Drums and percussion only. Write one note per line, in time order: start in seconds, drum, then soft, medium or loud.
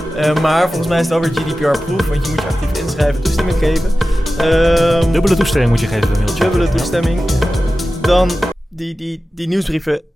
0.12 shaker soft
0.24 shaker medium
0.36 cross-stick medium
0.36 djembe slap loud
0.36 shaker soft
0.48 djembe tone medium
0.48 shaker soft
0.62 shaker soft
0.73 mid tom medium
0.73 shaker medium
0.86 djembe tone medium
0.86 shaker soft
0.99 shaker soft
1.12 shaker soft
1.24 mid tom medium
1.24 shaker medium
1.37 cross-stick medium
1.37 djembe slap medium
1.37 djembe tone medium
1.37 shaker soft
1.50 shaker soft
1.63 shaker soft
1.74 cross-stick medium
1.74 djembe tone medium
1.74 shaker medium
1.88 mid tom medium
1.88 shaker soft
1.99 kick loud
1.99 cross-stick medium
1.99 high conga medium
1.99 shaker medium
2.14 shaker soft
2.25 open hi-hat loud
2.25 shaker medium
2.38 cross-stick medium
2.38 djembe slap loud
2.38 djembe tone medium
2.38 high conga medium
2.38 shaker soft
2.50 kick loud
2.50 shaker medium
2.64 shaker soft
2.75 open hi-hat medium
2.75 djembe tone medium
2.75 shaker medium
2.88 low conga medium
2.88 shaker soft
3.00 kick loud
3.00 low conga loud
3.00 shaker medium
3.14 shaker soft
3.25 mid tom medium
3.25 open hi-hat medium
3.25 djembe tone medium
3.25 shaker loud
3.38 cross-stick loud
3.38 djembe slap medium
3.38 high conga loud
3.38 shaker soft
3.51 kick loud
3.51 shaker medium
3.64 djembe tone loud
3.64 low conga loud
3.64 shaker soft
3.76 open hi-hat medium
3.76 high conga medium
3.76 shaker medium
3.90 shaker soft
4.01 kick loud
4.01 cross-stick medium
4.01 high conga medium
4.01 shaker medium
4.15 djembe tone medium
4.15 shaker soft
4.26 open hi-hat medium
4.26 shaker medium
4.40 cross-stick medium
4.40 djembe slap loud
4.40 high conga medium
4.40 shaker soft
4.52 kick loud
4.52 djembe tone medium
4.52 shaker medium
4.65 shaker soft
4.77 mid tom medium
4.77 open hi-hat medium
4.77 shaker medium
4.90 low conga medium
4.90 shaker soft
5.02 kick loud
5.02 djembe tone medium
5.02 high conga medium
5.02 shaker medium
5.16 shaker soft
5.27 open hi-hat medium
5.27 low conga loud
5.27 shaker loud
5.40 cross-stick loud
5.40 djembe tone medium
5.40 shaker soft
5.53 kick loud
5.53 shaker medium
5.67 high conga medium
5.67 shaker soft
5.78 open hi-hat medium
5.78 high conga medium
5.78 low conga loud
5.78 shaker loud
5.92 djembe tone medium
5.92 shaker soft
6.03 kick loud
6.03 cross-stick medium
6.03 high conga medium
6.03 shaker medium
6.17 shaker soft
6.28 open hi-hat medium
6.28 djembe tone medium
6.28 shaker loud
6.41 cross-stick loud
6.41 djembe slap loud
6.41 high conga medium
6.41 shaker soft
6.54 kick loud
6.54 shaker medium
6.67 shaker soft
6.78 open hi-hat medium
6.78 djembe tone medium
6.78 shaker loud
6.92 low conga medium
6.92 shaker soft
7.04 kick loud
7.04 low conga loud
7.04 shaker medium
7.17 djembe tone medium
7.17 shaker soft
7.29 mid tom medium
7.29 open hi-hat medium
7.29 shaker loud
7.42 cross-stick loud
7.42 djembe slap medium
7.42 high conga loud
7.42 shaker soft
7.54 kick loud
7.54 shaker medium
7.68 djembe tone medium
7.68 low conga medium
7.68 shaker soft
7.79 open hi-hat medium
7.79 high conga medium
7.79 shaker loud
7.93 shaker soft
8.04 kick loud
8.04 cross-stick medium
8.04 djembe tone medium
8.04 high conga medium
8.04 shaker medium
8.18 shaker soft
8.30 open hi-hat medium
8.30 shaker loud
8.42 cross-stick medium
8.42 djembe slap loud
8.42 high conga medium
8.42 shaker soft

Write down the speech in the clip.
Eh, maar volgens mij is het alweer GDPR-proof, want je moet je actief inschrijven, toestemming geven. Ehm, Dubbele toestemming moet je geven, een mailtje. dubbele Ja. toestemming. eh, dan die, die, die nieuwsbrieven.